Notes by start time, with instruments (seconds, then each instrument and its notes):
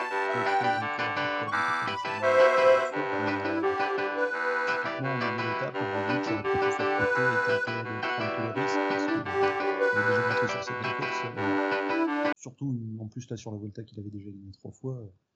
Already playing: accordion A5
0.11 baritone saxophone G2
0.29 accordion E5
0.46 clean electric guitar D4 G4 B4, accordion G5
0.60 clean electric guitar D4, accordion F#5
0.64 clean electric guitar G4 B4, accordion G5
0.81 baritone saxophone D3
0.99 baritone saxophone D3, clean electric guitar D4 G4 B4
1.16 baritone saxophone D3, clean electric guitar D4 G4 B4
1.47 accordion C#6
1.52 baritone saxophone E2, accordion D6
1.86 clean electric guitar E4 G4 B4, accordion B5
2.04 clean electric guitar E4 G4 B4, accordion A5
2.21 baritone saxophone B2, accordion C5 E5
2.39 baritone saxophone B2, clean electric guitar E4 G4 A4
2.57 baritone saxophone B2, clean electric guitar E4 G4 B4
2.92 baritone saxophone G2, accordion D4
3.09 accordion D4
3.27 clean electric guitar D4 G4 B4
3.44 clean electric guitar D4 G4 B4, accordion E4
3.63 baritone saxophone D3, accordion G4
3.80 baritone saxophone D3, clean electric guitar D4 G4 B4
3.98 baritone saxophone D3, clean electric guitar D4 G4 B4, accordion G4
4.16 accordion B4
4.33 baritone saxophone E2
4.68 clean electric guitar E4 G4 B4
4.85 clean electric guitar E4 G4 D5
5.04 baritone saxophone B2
5.21 baritone saxophone B2, clean electric guitar E4 G4 D5
5.38 baritone saxophone B2, clean electric guitar E4 G4 B4
5.74 baritone saxophone G2, accordion D4
5.91 accordion D4
6.09 clean electric guitar D4 G4 B4
6.27 clean electric guitar D4 G4 A4, accordion E4
6.44 baritone saxophone D3, accordion G4
6.62 baritone saxophone D3, clean electric guitar D4 G4 B4
6.79 baritone saxophone D3, clean electric guitar D4 G4 A4, accordion G4
6.97 accordion B4
7.14 baritone saxophone E2
7.49 clean electric guitar E4 G4 B4
7.67 clean electric guitar E4 G4 B4
7.85 baritone saxophone B2
8.02 baritone saxophone B2, clean electric guitar E4 G4 A4 G5
8.09 clean electric guitar F#5
8.20 baritone saxophone B2, clean electric guitar E4 G4 D5 E5
8.55 baritone saxophone G2, accordion D4
8.74 accordion D4
8.91 clean electric guitar D4 G4 B4
9.08 clean electric guitar D4 G4 D5, accordion E4
9.25 baritone saxophone D3, accordion G4
9.43 baritone saxophone D3, clean electric guitar D4 G4 B4
9.60 baritone saxophone F#2, clean electric guitar D4 G4 B4, accordion G4
9.80 accordion B4
9.96 baritone saxophone E2
10.31 clean electric guitar E4 G4 B4
10.49 clean electric guitar E4 G4 D5
10.66 baritone saxophone B2
10.84 baritone saxophone B2, clean electric guitar E4 G4 B4
11.01 baritone saxophone B2, clean electric guitar E4 G4 B4
11.37 baritone saxophone G2, accordion D4
11.54 accordion D4
11.72 clean electric guitar D4 G4 B4
11.89 clean electric guitar D4 G4 B4, accordion E4
12.07 baritone saxophone D3, accordion D4
12.25 baritone saxophone D3, clean electric guitar D4 G4 B4